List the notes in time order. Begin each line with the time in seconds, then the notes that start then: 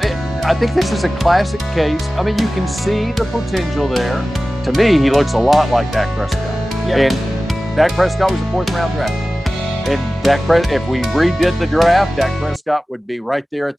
Already playing: C#4
0.02 C#2 C#3 B3 E4 B4 E5, kick, ride
0.42 C#2 C#4, ride
0.81 C#2 G#3 C#5, snare, ride
1.20 C#2 C#4, kick, ride
1.60 C#2 B3 E5, ride
1.99 C#2 G#3, ride
2.38 C#2 C#4 F#5, snare, ride
2.77 A1 B3 C#5, ride
3.17 B1 B2 D4 D5, kick, ride
3.56 B1 D4, ride
3.95 B1 B3 C#5, snare, ride
4.35 B1 D4, kick, ride
4.74 B1 F#4 E5, ride
5.14 B1 B3, ride
5.53 B1 D4 F#5, snare, ride
5.93 G#1 F#4 C#5, ride
6.31 A1 A3 G#4 E5, kick, ride
6.71 A1 E4, ride
7.09 A1 A3 C#5, snare, ride
7.49 A1 E4, kick, ride
7.89 A1 G#4 E5, ride
8.28 A1 A3, ride
8.67 A1 E4 F#5, snare, ride
9.06 A1 G#4 C#5, ride
9.45 F#1 F#3 A3 F#4 E5, kick, crash
9.84 F#1 E4, ride
10.24 F#1 A3 C#5, snare, ride
10.64 F#1 E4, kick, ride
11.02 F#1 F#4 E5, ride
11.41 F#1 A3, ride
11.80 F#1 E4 F#5, snare, ride
12.20 F#1 F#4 C#5, ride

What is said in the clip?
Eh, I think this is a classic case. I mean, you can see the potential there. To me, he looks a lot like Dak Prescott. Yeah. And Dak Prescott was a fourth round draft pick. And Dak Pres- if we redid the draft, Dak Prescott would be right there at